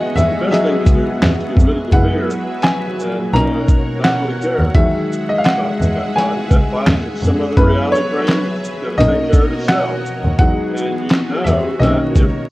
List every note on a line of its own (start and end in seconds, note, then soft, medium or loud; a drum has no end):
0.00 1.89 D#3 medium
0.00 0.51 G#3 medium
0.00 1.89 G#3 medium
0.00 1.89 B3 medium
0.00 1.88 F#4 medium
0.00 8.94 F#4 medium
0.00 3.29 G#4 medium
0.00 0.17 D#5 loud
0.00 0.16 E5 loud
0.00 1.88 F#5 medium
0.00 1.94 G#5 loud
0.16 0.24 E2 loud
0.16 0.50 E5 medium
0.16 closed hi-hat soft
0.16 shaker soft
0.51 0.83 F#3 soft
0.51 0.84 G#3 soft
0.51 0.84 D#5 medium
0.51 1.53 E5 medium
0.51 snare soft
0.51 closed hi-hat medium
0.86 0.94 C#2 medium
0.86 kick medium
0.86 closed hi-hat medium
0.86 shaker medium
1.22 1.30 E2 medium
1.22 snare loud
1.22 clap medium
1.22 closed hi-hat medium
1.57 1.65 F2 medium
1.57 kick medium
1.57 shaker soft
1.92 2.00 F#1 loud
1.92 3.32 F#3 medium
1.92 2.95 G#3 medium
1.92 2.95 B3 soft
1.92 2.95 E4 medium
1.92 3.32 B4 medium
1.92 3.32 E5 medium
1.92 2.65 F#5 medium
1.92 kick loud
1.92 closed hi-hat medium
2.30 shaker soft
2.62 3.36 G#5 medium
2.62 snare loud
2.62 clap medium
2.62 closed hi-hat medium
2.99 shaker soft
3.33 3.42 B1 loud
3.33 4.74 B2 medium
3.33 3.82 A#3 medium
3.33 3.82 C#4 medium
3.33 3.83 D#4 medium
3.33 4.74 A#4 medium
3.33 4.74 C#5 medium
3.33 7.53 F#5 loud
3.33 4.06 A#5 loud
3.33 closed hi-hat medium
3.68 kick loud
3.68 shaker medium
4.04 4.77 F#5 loud
4.04 snare loud
4.04 clap medium
4.04 closed hi-hat medium
4.42 shaker soft
4.59 4.67 D#2 medium
4.74 4.83 E2 loud
4.74 5.77 D#3 medium
4.74 5.77 F#3 medium
4.74 7.54 G#3 medium
4.74 5.77 G#3 medium
4.74 8.94 G#4 medium
4.74 5.31 E5 loud
4.74 7.54 E5 medium
4.74 kick loud
4.74 closed hi-hat medium
5.13 shaker soft
5.29 5.39 D#5 medium
5.38 5.45 F5 medium
5.44 6.18 F#5 medium
5.44 snare loud
5.44 clap medium
5.44 closed hi-hat medium
5.81 5.89 E2 medium
5.81 shaker medium
6.16 7.18 G#5 medium
6.16 snare soft
6.16 closed hi-hat medium
6.51 6.59 C#2 medium
6.51 kick medium
6.51 shaker medium
6.87 6.95 D#2 medium
6.87 snare loud
6.87 clap loud
6.87 closed hi-hat medium
7.22 7.30 F2 medium
7.22 shaker soft
7.57 7.65 F#2 loud
7.57 8.97 F#3 medium
7.57 8.95 G#3 medium
7.57 8.95 B3 medium
7.57 8.95 E4 medium
7.57 7.93 B4 loud
7.57 8.97 B4 medium
7.57 8.97 E5 medium
7.57 kick loud
7.57 closed hi-hat medium
7.92 8.59 C#5 loud
7.92 shaker soft
8.27 snare loud
8.27 clap medium
8.27 closed hi-hat medium
8.64 shaker soft
8.98 9.07 B1 loud
8.98 10.38 B2 medium
8.98 9.47 A#3 medium
8.98 9.47 C#4 medium
8.98 9.47 D#4 medium
8.98 10.38 F#4 medium
8.98 10.38 A#4 medium
8.98 10.38 C#5 medium
8.98 9.71 D#5 loud
8.98 10.38 D#5 medium
8.98 closed hi-hat medium
9.33 kick medium
9.33 shaker medium
9.68 10.37 F#5 loud
9.68 snare loud
9.68 clap loud
9.68 closed hi-hat medium
10.06 shaker soft
10.24 10.32 D#2 medium
10.39 10.47 E2 loud
10.39 11.79 E3 medium
10.39 10.88 F#3 medium
10.39 10.89 G#3 medium
10.39 11.79 B3 medium
10.39 10.89 D#4 medium
10.39 12.49 F#4 medium
10.39 11.79 G#4 medium
10.39 11.48 F#5 loud
10.39 kick loud
10.39 closed hi-hat medium
10.77 shaker soft
11.09 snare loud
11.09 clap medium
11.09 closed hi-hat medium
11.44 11.53 E2 medium
11.44 11.81 E5 medium
11.44 closed hi-hat soft
11.44 shaker soft
11.79 11.89 B1 loud
11.79 12.49 B2 medium
11.79 12.49 D#3 medium
11.79 12.49 A#3 soft
11.79 12.49 C#4 medium
11.79 12.49 A#4 medium
11.79 12.49 C#5 medium
11.79 12.49 D#5 medium
11.79 snare soft
11.79 closed hi-hat medium
12.16 12.24 C#2 medium
12.16 kick medium
12.16 closed hi-hat soft
12.16 shaker medium